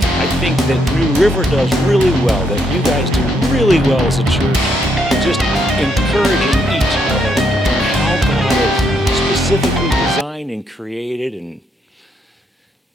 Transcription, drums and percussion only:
0.02 kick, ride
0.30 ride
0.59 snare, ride
0.87 kick, ride
1.15 ride
1.44 kick, ride
1.72 snare, ride
2.01 ride
2.29 kick, ride
2.58 ride
2.85 snare, ride
3.14 kick, ride
3.42 snare
3.71 high tom
3.85 high tom
3.99 mid tom
4.27 floor tom
4.41 floor tom
4.54 kick, crash
4.83 crash
5.11 snare, crash
5.40 kick, crash
5.55 snare
5.68 crash
5.97 kick, crash
6.25 snare, crash
6.53 kick, crash
6.80 kick, crash
7.09 crash
7.37 snare, crash
7.65 kick, crash
7.94 crash
8.22 kick, crash
8.51 snare, crash
8.79 kick, crash
9.07 kick, crash
9.36 crash
9.63 snare, crash
9.92 kick, crash

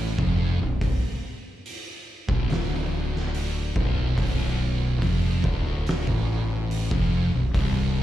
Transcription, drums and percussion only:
0.18 kick
0.81 kick, open hi-hat
1.66 open hi-hat
2.29 kick
2.50 snare, open hi-hat
3.16 snare
3.35 open hi-hat
3.76 kick
4.18 kick, open hi-hat
5.02 kick, open hi-hat
5.44 kick
5.87 snare, open hi-hat
6.07 kick
6.71 open hi-hat
6.91 kick
7.54 kick, open hi-hat

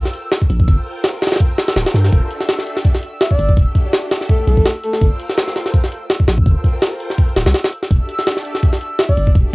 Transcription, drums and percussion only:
0.05 snare
0.14 closed hi-hat
0.32 snare, closed hi-hat
0.42 kick
0.50 closed hi-hat
0.60 kick
0.68 kick, closed hi-hat
1.04 snare, open hi-hat
1.22 snare, closed hi-hat
1.27 snare, closed hi-hat
1.32 snare, closed hi-hat
1.36 snare, closed hi-hat
1.40 kick, closed hi-hat
1.58 snare, closed hi-hat
1.68 snare, closed hi-hat
1.76 snare, closed hi-hat
1.86 snare, closed hi-hat
1.95 snare
2.04 snare, closed hi-hat
2.12 kick, closed hi-hat
2.31 closed hi-hat
2.41 snare
2.49 snare, closed hi-hat
2.59 snare
2.67 closed hi-hat
2.77 snare
2.85 kick, closed hi-hat
2.95 snare
3.03 closed hi-hat
3.21 snare, closed hi-hat
3.31 kick
3.39 closed hi-hat
3.49 kick
3.57 kick, closed hi-hat
3.75 kick, closed hi-hat
3.93 snare, open hi-hat
4.11 snare, closed hi-hat
4.21 snare
4.29 kick, closed hi-hat
4.47 closed hi-hat
4.57 kick
4.66 snare, closed hi-hat
4.75 closed hi-hat
4.84 closed hi-hat
4.93 snare
5.01 kick, closed hi-hat
5.20 closed hi-hat
5.30 snare
5.38 snare, closed hi-hat
5.48 snare
5.56 snare, closed hi-hat
5.66 snare
5.74 kick, closed hi-hat
5.84 snare
5.92 closed hi-hat
6.10 snare, closed hi-hat
6.20 kick
6.28 snare, closed hi-hat
6.38 kick
6.46 kick, closed hi-hat
6.64 kick, closed hi-hat
6.82 snare, open hi-hat
7.00 closed hi-hat
7.10 snare
7.18 kick, closed hi-hat
7.36 snare, closed hi-hat
7.46 snare, closed hi-hat
7.54 snare, closed hi-hat
7.64 snare, closed hi-hat
7.73 closed hi-hat
7.83 snare
7.91 kick, closed hi-hat
8.09 closed hi-hat
8.19 snare
8.27 snare, closed hi-hat
8.37 snare
8.45 closed hi-hat
8.55 snare
8.63 kick, closed hi-hat
8.73 snare
8.81 closed hi-hat
8.99 snare, closed hi-hat
9.09 kick
9.17 closed hi-hat
9.27 kick
9.35 kick, closed hi-hat

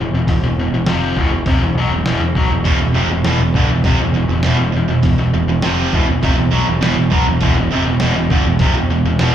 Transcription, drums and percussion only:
0.27 kick, open hi-hat
0.87 snare, open hi-hat
1.17 kick
1.46 kick, open hi-hat
2.06 snare, open hi-hat
2.35 kick
2.65 kick, open hi-hat
3.25 snare, open hi-hat
3.54 kick
3.84 kick, open hi-hat
4.43 snare, open hi-hat
5.03 kick, open hi-hat
5.62 snare, open hi-hat
5.93 kick
6.23 kick, open hi-hat
6.83 snare, open hi-hat
7.12 kick
7.41 kick, open hi-hat
8.00 snare, open hi-hat
8.30 kick
8.59 kick, open hi-hat
9.19 snare, open hi-hat

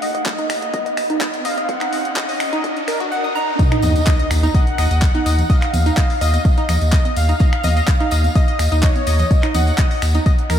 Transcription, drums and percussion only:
0.02 open hi-hat
0.15 closed hi-hat
0.26 kick, clap, closed hi-hat
0.38 closed hi-hat
0.50 finger snap, open hi-hat
0.62 closed hi-hat
0.74 kick, closed hi-hat
0.86 closed hi-hat
0.97 finger snap, open hi-hat
1.10 closed hi-hat
1.21 kick, clap, closed hi-hat
1.34 closed hi-hat
1.45 open hi-hat
1.57 closed hi-hat
1.69 kick, closed hi-hat
1.81 finger snap, clap, closed hi-hat
1.93 open hi-hat
2.05 closed hi-hat
2.16 kick, clap, closed hi-hat
2.29 open hi-hat
2.40 finger snap, open hi-hat
2.53 closed hi-hat
2.64 kick, closed hi-hat
2.77 closed hi-hat
2.88 finger snap, open hi-hat
3.00 kick, closed hi-hat
3.59 kick, closed hi-hat, tambourine
3.72 finger snap, closed hi-hat
3.82 open hi-hat, tambourine, high conga, low conga
3.96 closed hi-hat, tambourine
4.07 kick, clap, closed hi-hat
4.19 closed hi-hat
4.31 finger snap, open hi-hat, tambourine
4.43 closed hi-hat, tambourine, high conga
4.54 kick, closed hi-hat, tambourine
4.67 closed hi-hat
4.78 finger snap, open hi-hat, tambourine
4.91 closed hi-hat, tambourine
5.02 kick, clap, closed hi-hat, tambourine
5.15 closed hi-hat, high conga
5.26 open hi-hat, tambourine
5.38 closed hi-hat, tambourine, low conga
5.50 kick, closed hi-hat
5.62 finger snap, clap, closed hi-hat
5.74 open hi-hat, tambourine, high conga, low conga
5.86 closed hi-hat, tambourine
5.97 kick, clap, closed hi-hat
6.10 open hi-hat
6.21 open hi-hat, tambourine
6.33 closed hi-hat, tambourine, high conga
6.45 kick, closed hi-hat, tambourine
6.58 closed hi-hat
6.69 finger snap, open hi-hat, tambourine, low conga
6.81 closed hi-hat, tambourine
6.92 kick, clap, closed hi-hat, tambourine
7.05 closed hi-hat, high conga
7.16 open hi-hat, tambourine
7.29 closed hi-hat, tambourine
7.39 kick, closed hi-hat, tambourine
7.53 finger snap, closed hi-hat
7.64 open hi-hat, tambourine, high conga, low conga
7.77 closed hi-hat, tambourine
7.88 kick, clap, closed hi-hat
8.00 closed hi-hat
8.11 open hi-hat, tambourine
8.24 closed hi-hat, tambourine, high conga
8.36 kick, closed hi-hat, tambourine
8.48 closed hi-hat
8.59 finger snap, open hi-hat, tambourine
8.72 closed hi-hat, tambourine
8.83 kick, clap, closed hi-hat
8.96 closed hi-hat, high conga
9.07 open hi-hat, tambourine
9.19 closed hi-hat, tambourine, low conga
9.31 kick, closed hi-hat, tambourine
9.43 finger snap, clap, closed hi-hat
9.54 open hi-hat, tambourine, high conga, low conga
9.67 closed hi-hat, tambourine
9.78 kick, clap, closed hi-hat
9.91 open hi-hat
10.02 finger snap, open hi-hat, tambourine
10.14 closed hi-hat, tambourine, high conga
10.26 kick, closed hi-hat, tambourine
10.39 closed hi-hat
10.50 finger snap, open hi-hat, tambourine, low conga

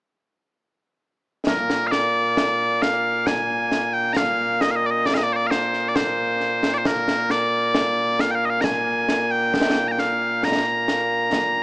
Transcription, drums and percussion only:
1.47 concert bass drum, snare
1.70 snare
1.92 snare
2.37 concert bass drum, snare
2.82 snare
3.27 concert bass drum, snare
3.72 snare
4.16 concert bass drum, snare
4.61 snare
5.06 concert bass drum, snare
5.51 snare
5.73 snare
5.96 concert bass drum, snare
6.40 snare
6.63 snare
6.85 concert bass drum, snare
7.08 snare
7.30 snare
7.75 concert bass drum, snare
8.19 snare
8.64 concert bass drum, snare
9.09 snare
9.54 concert bass drum, snare
9.98 snare
10.43 concert bass drum, snare
10.88 snare
11.33 concert bass drum, snare

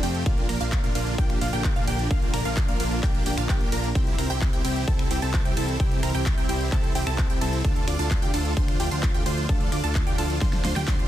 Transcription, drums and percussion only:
0.03 open hi-hat, ride
0.15 closed hi-hat
0.26 kick, closed hi-hat
0.38 closed hi-hat
0.49 finger snap, open hi-hat, ride
0.61 closed hi-hat
0.72 kick, clap, closed hi-hat
0.84 closed hi-hat
0.95 open hi-hat, ride
1.07 closed hi-hat
1.18 kick, closed hi-hat
1.30 finger snap, closed hi-hat
1.41 open hi-hat, ride
1.53 closed hi-hat
1.64 kick, clap, closed hi-hat
1.76 closed hi-hat
1.87 open hi-hat, ride
1.99 closed hi-hat
2.11 kick, closed hi-hat
2.22 closed hi-hat
2.34 finger snap, open hi-hat, ride
2.45 closed hi-hat
2.57 kick, clap, closed hi-hat
2.68 closed hi-hat
2.80 open hi-hat, ride
2.92 closed hi-hat
3.03 kick, clap, closed hi-hat
3.15 closed hi-hat
3.26 open hi-hat, ride
3.38 finger snap
3.49 kick, clap, closed hi-hat
3.61 closed hi-hat
3.72 open hi-hat, ride
3.84 closed hi-hat
3.95 kick, closed hi-hat
4.07 closed hi-hat
4.18 finger snap, open hi-hat, ride
4.30 closed hi-hat
4.41 kick, clap, closed hi-hat
4.53 closed hi-hat
4.65 open hi-hat, ride
4.76 closed hi-hat
4.88 kick, closed hi-hat
4.99 finger snap, closed hi-hat
5.11 open hi-hat, ride
5.22 closed hi-hat
5.34 kick, clap, closed hi-hat
5.45 closed hi-hat
5.57 open hi-hat, ride
5.68 closed hi-hat
5.80 kick, closed hi-hat
5.91 closed hi-hat
6.03 finger snap, open hi-hat, ride
6.15 closed hi-hat
6.26 kick, clap, closed hi-hat
6.38 closed hi-hat
6.49 open hi-hat, ride
6.61 closed hi-hat
6.72 kick, clap, closed hi-hat
6.84 closed hi-hat
6.95 open hi-hat, ride
7.07 finger snap
7.18 kick, clap, closed hi-hat
7.30 closed hi-hat
7.41 open hi-hat, ride
7.53 closed hi-hat
7.65 kick, closed hi-hat
7.76 closed hi-hat
7.88 finger snap, open hi-hat, ride
7.99 closed hi-hat
8.11 kick, clap, closed hi-hat
8.22 closed hi-hat
8.34 open hi-hat, ride
8.45 closed hi-hat
8.57 kick, closed hi-hat
8.68 finger snap, closed hi-hat
8.80 open hi-hat, ride
8.91 closed hi-hat
9.03 kick, clap, closed hi-hat
9.15 closed hi-hat
9.26 open hi-hat, ride
9.38 closed hi-hat
9.49 kick, closed hi-hat
9.61 closed hi-hat
9.72 finger snap, open hi-hat, ride
9.84 closed hi-hat
9.95 kick, clap, closed hi-hat
10.07 closed hi-hat
10.18 open hi-hat, ride
10.30 closed hi-hat
10.41 kick, snare, closed hi-hat
10.53 snare, closed hi-hat
10.65 snare, open hi-hat, ride
10.76 snare
10.88 kick, snare, clap, closed hi-hat
10.99 closed hi-hat

